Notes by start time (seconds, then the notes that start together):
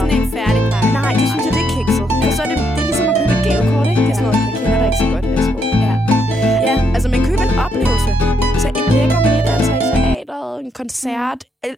Already playing: E1 E4 G5
0.00 C4
0.11 E3 A3 C4 E4 A4
0.32 C4 E4 A4
0.45 A1 E3 A3 C4 E4 A4 C5
0.71 F5
0.82 E3 A3 C4 E4 A4 A5
1.02 C4 E4 A4 F#5
1.14 E3 A3 C4 E4 A4 G5
1.37 C4 E4 A4 A5
1.50 E1 E3 A3 C4 E4 A4 B5
1.87 E3 A3 C4 E4 A4
2.09 C4 E4 A4 A5
2.22 E3 A3 C4 E4 A4 G5
2.45 C4 E4 A4 F#5
2.56 D2 D3 A3 D4 F4 A4 F5
2.77 D5
2.91 C2 D3 A3 D4 F4 A4 E5
3.13 D4 F4 A4 D#5
3.25 B1 D3 A3 D4 F4 A4
3.30 D5
3.46 D4 F4 A4
3.50 F5
3.60 A1 E3 A3 C4 E4 A4
3.84 G5
3.95 E3 A3 C4 E4 A4
4.17 C4 E4 A4
4.32 E3 A3 C4 E4 A4 A5
4.51 C4 E4 A4 E5
4.64 E1 E3 A3 C4 E4 A4
4.92 G5
4.99 E3 A3 C4 E4 A4
5.23 C4 E4 A4
5.36 E3 A3 C4 E4 A4
5.58 C4 E4 A4
5.62 G5
5.72 A1 E3 A3 C4 E4 A4
6.08 E3 A3 C4 E4 A4 A5
6.28 C4 E4 A4 E5
6.42 E3 A3 C4 E4 A4
6.62 C4 E4 A4
6.67 G5
6.76 F1 F3 C4 E4 A4
7.13 F3 C4 E4 A4
7.34 C4 E4 A4 A5
7.49 F3 C4 E4 A4
7.71 C4 E4 A4
7.82 E1 E3 B3 D4 G#4 B5
8.07 G#5
8.20 E3 B3 D4 G#4
8.38 B3 D4 G#4 B5
8.54 E3 B3 D4 G#4
8.75 B3 D4 G#4 D5
8.87 A1 E3 A3 C4 E4 A4 C5
9.10 E5
9.24 E3 A3 C4 E4 A4 D5
9.44 C4 E4 A4 F5
9.58 E3 A3 C4 E4 A4 E5
9.80 C4 E4 A4 F5
9.93 E1 E3 A3 C4 E4 A4 G5